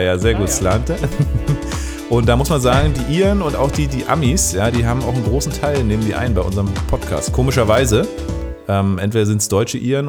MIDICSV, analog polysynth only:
0, 0, Header, 1, 2, 480
1, 0, Start_track
1, 0, Key_signature, 2, "minor"
1, 0, Tempo, 504202
1, 207, Time_signature, 4, 2, 24, 8
1, 9313, End_track
2, 0, Start_track
2, 0, Title_t, "Analog polysynth"
2, 0, Program_c, 0, 90
2, 204, Note_on_c, 0, 62, 105
2, 206, Note_on_c, 0, 64, 91
2, 207, Note_on_c, 0, 69, 98
2, 208, Note_on_c, 0, 71, 92
2, 209, Note_on_c, 0, 73, 115
2, 528, Note_off_c, 0, 62, 0
2, 529, Note_off_c, 0, 64, 0
2, 530, Note_off_c, 0, 69, 0
2, 530, Note_off_c, 0, 71, 0
2, 531, Note_off_c, 0, 73, 0
2, 582, Note_on_c, 0, 62, 83
2, 583, Note_on_c, 0, 64, 74
2, 585, Note_on_c, 0, 69, 77
2, 586, Note_on_c, 0, 71, 79
2, 588, Note_on_c, 0, 73, 92
2, 790, Note_off_c, 0, 62, 0
2, 791, Note_off_c, 0, 64, 0
2, 792, Note_off_c, 0, 69, 0
2, 792, Note_off_c, 0, 71, 0
2, 793, Note_off_c, 0, 73, 0
2, 823, Note_on_c, 0, 62, 82
2, 824, Note_on_c, 0, 64, 75
2, 825, Note_on_c, 0, 69, 74
2, 827, Note_on_c, 0, 71, 76
2, 828, Note_on_c, 0, 76, 93
2, 1031, Note_off_c, 0, 62, 0
2, 1031, Note_off_c, 0, 64, 0
2, 1032, Note_off_c, 0, 69, 0
2, 1033, Note_off_c, 0, 71, 0
2, 1033, Note_off_c, 0, 76, 0
2, 1060, Note_on_c, 0, 62, 99
2, 1062, Note_on_c, 0, 64, 89
2, 1065, Note_on_c, 0, 69, 89
2, 1068, Note_on_c, 0, 71, 90
2, 1070, Note_on_c, 0, 73, 108
2, 1749, Note_off_c, 0, 62, 0
2, 1750, Note_off_c, 0, 64, 0
2, 1752, Note_off_c, 0, 69, 0
2, 1753, Note_off_c, 0, 71, 0
2, 1754, Note_off_c, 0, 73, 0
2, 1782, Note_on_c, 0, 62, 96
2, 1783, Note_on_c, 0, 64, 91
2, 1785, Note_on_c, 0, 69, 94
2, 1786, Note_on_c, 0, 71, 95
2, 1787, Note_on_c, 0, 74, 107
2, 1982, Note_off_c, 0, 62, 0
2, 1982, Note_off_c, 0, 64, 0
2, 1983, Note_off_c, 0, 69, 0
2, 1984, Note_off_c, 0, 71, 0
2, 1984, Note_off_c, 0, 74, 0
2, 2022, Note_on_c, 0, 62, 72
2, 2023, Note_on_c, 0, 64, 68
2, 2024, Note_on_c, 0, 69, 70
2, 2026, Note_on_c, 0, 71, 68
2, 2027, Note_on_c, 0, 76, 82
2, 2236, Note_off_c, 0, 62, 0
2, 2237, Note_off_c, 0, 64, 0
2, 2237, Note_off_c, 0, 69, 0
2, 2238, Note_off_c, 0, 71, 0
2, 2239, Note_off_c, 0, 76, 0
2, 2502, Note_on_c, 0, 62, 81
2, 2503, Note_on_c, 0, 64, 74
2, 2504, Note_on_c, 0, 69, 77
2, 2505, Note_on_c, 0, 71, 74
2, 2507, Note_on_c, 0, 73, 96
2, 2710, Note_off_c, 0, 62, 0
2, 2711, Note_off_c, 0, 64, 0
2, 2711, Note_off_c, 0, 69, 0
2, 2712, Note_off_c, 0, 71, 0
2, 2713, Note_off_c, 0, 73, 0
2, 2742, Note_on_c, 0, 62, 81
2, 2743, Note_on_c, 0, 64, 74
2, 2745, Note_on_c, 0, 69, 74
2, 2746, Note_on_c, 0, 71, 79
2, 2747, Note_on_c, 0, 76, 90
2, 2950, Note_off_c, 0, 62, 0
2, 2951, Note_off_c, 0, 64, 0
2, 2951, Note_off_c, 0, 69, 0
2, 2952, Note_off_c, 0, 71, 0
2, 2953, Note_off_c, 0, 76, 0
2, 2979, Note_on_c, 0, 62, 98
2, 2982, Note_on_c, 0, 64, 93
2, 2985, Note_on_c, 0, 69, 90
2, 2987, Note_on_c, 0, 71, 91
2, 2990, Note_on_c, 0, 73, 108
2, 3669, Note_off_c, 0, 62, 0
2, 3670, Note_off_c, 0, 64, 0
2, 3672, Note_off_c, 0, 69, 0
2, 3673, Note_off_c, 0, 71, 0
2, 3674, Note_off_c, 0, 73, 0
2, 3702, Note_on_c, 0, 62, 97
2, 3703, Note_on_c, 0, 64, 90
2, 3705, Note_on_c, 0, 67, 91
2, 3706, Note_on_c, 0, 71, 93
2, 3707, Note_on_c, 0, 76, 109
2, 3902, Note_off_c, 0, 62, 0
2, 3902, Note_off_c, 0, 64, 0
2, 3903, Note_off_c, 0, 67, 0
2, 3904, Note_off_c, 0, 71, 0
2, 3904, Note_off_c, 0, 76, 0
2, 3942, Note_on_c, 0, 62, 73
2, 3943, Note_on_c, 0, 64, 67
2, 3945, Note_on_c, 0, 67, 69
2, 3946, Note_on_c, 0, 71, 68
2, 3947, Note_on_c, 0, 74, 81
2, 4156, Note_off_c, 0, 62, 0
2, 4157, Note_off_c, 0, 64, 0
2, 4157, Note_off_c, 0, 67, 0
2, 4158, Note_off_c, 0, 71, 0
2, 4159, Note_off_c, 0, 74, 0
2, 4422, Note_on_c, 0, 62, 81
2, 4424, Note_on_c, 0, 64, 73
2, 4425, Note_on_c, 0, 67, 79
2, 4427, Note_on_c, 0, 71, 78
2, 4428, Note_on_c, 0, 74, 90
2, 4630, Note_off_c, 0, 62, 0
2, 4631, Note_off_c, 0, 64, 0
2, 4632, Note_off_c, 0, 67, 0
2, 4633, Note_off_c, 0, 71, 0
2, 4633, Note_off_c, 0, 74, 0
2, 4663, Note_on_c, 0, 62, 83
2, 4664, Note_on_c, 0, 64, 78
2, 4665, Note_on_c, 0, 67, 77
2, 4667, Note_on_c, 0, 71, 77
2, 4668, Note_on_c, 0, 74, 96
2, 4871, Note_off_c, 0, 62, 0
2, 4871, Note_off_c, 0, 64, 0
2, 4872, Note_off_c, 0, 67, 0
2, 4873, Note_off_c, 0, 71, 0
2, 4873, Note_off_c, 0, 74, 0
2, 4900, Note_on_c, 0, 62, 98
2, 4902, Note_on_c, 0, 64, 89
2, 4905, Note_on_c, 0, 67, 92
2, 4907, Note_on_c, 0, 71, 91
2, 4910, Note_on_c, 0, 74, 107
2, 5589, Note_off_c, 0, 62, 0
2, 5590, Note_off_c, 0, 64, 0
2, 5592, Note_off_c, 0, 67, 0
2, 5593, Note_off_c, 0, 71, 0
2, 5594, Note_off_c, 0, 74, 0
2, 5623, Note_on_c, 0, 62, 99
2, 5624, Note_on_c, 0, 64, 94
2, 5626, Note_on_c, 0, 67, 91
2, 5627, Note_on_c, 0, 71, 97
2, 5628, Note_on_c, 0, 76, 109
2, 5822, Note_off_c, 0, 62, 0
2, 5823, Note_off_c, 0, 64, 0
2, 5824, Note_off_c, 0, 67, 0
2, 5824, Note_off_c, 0, 71, 0
2, 5825, Note_off_c, 0, 76, 0
2, 5863, Note_on_c, 0, 62, 76
2, 5864, Note_on_c, 0, 64, 67
2, 5866, Note_on_c, 0, 67, 70
2, 5867, Note_on_c, 0, 71, 67
2, 5869, Note_on_c, 0, 74, 85
2, 6077, Note_off_c, 0, 62, 0
2, 6077, Note_off_c, 0, 64, 0
2, 6078, Note_off_c, 0, 67, 0
2, 6079, Note_off_c, 0, 71, 0
2, 6079, Note_off_c, 0, 74, 0
2, 6343, Note_on_c, 0, 62, 83
2, 6344, Note_on_c, 0, 64, 79
2, 6346, Note_on_c, 0, 67, 76
2, 6347, Note_on_c, 0, 71, 77
2, 6348, Note_on_c, 0, 74, 89
2, 6551, Note_off_c, 0, 62, 0
2, 6551, Note_off_c, 0, 64, 0
2, 6552, Note_off_c, 0, 67, 0
2, 6553, Note_off_c, 0, 71, 0
2, 6553, Note_off_c, 0, 74, 0
2, 6583, Note_on_c, 0, 62, 85
2, 6585, Note_on_c, 0, 64, 75
2, 6586, Note_on_c, 0, 67, 74
2, 6587, Note_on_c, 0, 71, 76
2, 6589, Note_on_c, 0, 74, 94
2, 6791, Note_off_c, 0, 62, 0
2, 6791, Note_off_c, 0, 64, 0
2, 6792, Note_off_c, 0, 67, 0
2, 6793, Note_off_c, 0, 71, 0
2, 6793, Note_off_c, 0, 74, 0
2, 6823, Note_on_c, 0, 62, 100
2, 6824, Note_on_c, 0, 64, 94
2, 6826, Note_on_c, 0, 67, 94
2, 6827, Note_on_c, 0, 71, 92
2, 6829, Note_on_c, 0, 74, 111
2, 7145, Note_off_c, 0, 62, 0
2, 7146, Note_off_c, 0, 64, 0
2, 7147, Note_off_c, 0, 67, 0
2, 7147, Note_off_c, 0, 71, 0
2, 7148, Note_off_c, 0, 74, 0
2, 7162, Note_on_c, 0, 62, 89
2, 7165, Note_on_c, 0, 64, 82
2, 7167, Note_on_c, 0, 67, 83
2, 7170, Note_on_c, 0, 71, 78
2, 7172, Note_on_c, 0, 76, 98
2, 7868, Note_off_c, 0, 62, 0
2, 7874, Note_off_c, 0, 64, 0
2, 7875, Note_off_c, 0, 67, 0
2, 7876, Note_off_c, 0, 71, 0
2, 7877, Note_off_c, 0, 76, 0
2, 7879, Note_on_c, 0, 62, 86
2, 7883, Note_on_c, 0, 64, 81
2, 7887, Note_on_c, 0, 69, 82
2, 7892, Note_on_c, 0, 71, 81
2, 7895, Note_on_c, 0, 73, 101
2, 8068, Note_off_c, 0, 62, 0
2, 8070, Note_off_c, 0, 64, 0
2, 8072, Note_off_c, 0, 69, 0
2, 8075, Note_off_c, 0, 71, 0
2, 8076, Note_off_c, 0, 73, 0
2, 9313, End_track
0, 0, End_of_file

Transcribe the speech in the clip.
ja, sehr Ah, gut, ja, Slante. Und da muss man sagen, die Iren und auch die, die Amis, ja, die haben auch einen großen Teil, nehmen die ein bei unserem Podcast. Komischerweise, ähm, entweder sind es deutsche Iren